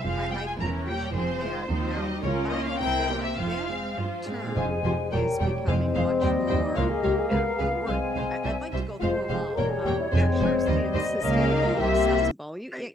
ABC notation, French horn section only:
X:1
M:2/4
L:1/16
Q:1/4=108
K:Fm
V:1 name="French horn section"
z8 | z8 | z8 | z8 |
F A G A B2 G2 | C6- C E | F A G A B2 A F | C6 z2 |
F2 G A B A G =E | C6 z2 | D2 E F G3 =E |]